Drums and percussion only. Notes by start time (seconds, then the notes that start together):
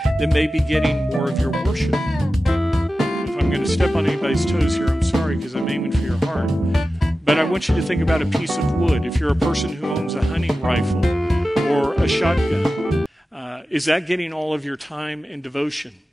0.04 kick, closed hi-hat, high conga
0.19 closed hi-hat
0.31 kick, closed hi-hat, muted conga
0.58 kick, closed hi-hat, muted conga
0.72 closed hi-hat
0.84 snare, high conga
1.11 closed hi-hat
1.26 snare, closed hi-hat
1.39 kick, closed hi-hat, muted conga, low conga
1.65 kick, snare, open hi-hat
1.80 snare, closed hi-hat
1.93 snare, high conga
2.20 closed hi-hat, high conga
2.34 kick, closed hi-hat
2.46 kick, closed hi-hat, muted conga
2.73 kick, closed hi-hat, muted conga
3.00 snare, closed hi-hat, high conga
3.27 closed hi-hat
3.41 kick, snare, low conga
3.55 closed hi-hat, muted conga
3.80 kick, open hi-hat
4.07 snare, closed hi-hat, high conga
4.34 closed hi-hat, high conga
4.61 kick, closed hi-hat, muted conga
4.87 kick, closed hi-hat, muted conga
5.02 kick
5.13 snare, closed hi-hat, high conga
5.42 snare, closed hi-hat
5.56 snare
5.69 closed hi-hat, muted conga
5.95 kick, snare, open hi-hat, muted conga
6.09 snare
6.22 snare, closed hi-hat, high conga
6.48 closed hi-hat, high conga
6.75 kick, closed hi-hat, muted conga
7.02 kick, closed hi-hat, muted conga
7.28 snare, closed hi-hat, high conga
7.55 snare, closed hi-hat
7.69 kick, snare, low conga
7.82 closed hi-hat, muted conga
8.08 kick, open hi-hat, muted conga
8.34 snare, closed hi-hat, high conga
8.61 closed hi-hat, high conga
8.88 kick, closed hi-hat, muted conga
9.15 kick, closed hi-hat, muted conga
9.29 kick
9.42 snare, closed hi-hat, high conga
9.68 closed hi-hat
9.83 snare
9.96 closed hi-hat, muted conga, low conga
10.22 kick, snare, open hi-hat, muted conga
10.37 snare
10.49 snare, closed hi-hat, high conga
10.76 closed hi-hat, high conga
11.03 kick, closed hi-hat, muted conga
11.30 kick, closed hi-hat, muted conga
11.56 snare, closed hi-hat, high conga
11.84 closed hi-hat
11.98 kick, snare, low conga
12.11 closed hi-hat, muted conga
12.37 kick, open hi-hat, muted conga
12.65 snare, closed hi-hat, high conga
12.91 closed hi-hat, high conga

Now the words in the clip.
that may be getting more of your worship? Now, if I'm going to step on anybody's toes here, I'm sorry because I'm aiming for your heart. But I want you to think about a piece of wood. If you're a person who owns a hunting rifle or a shotgun, Uh, is that getting all of your time and devotion?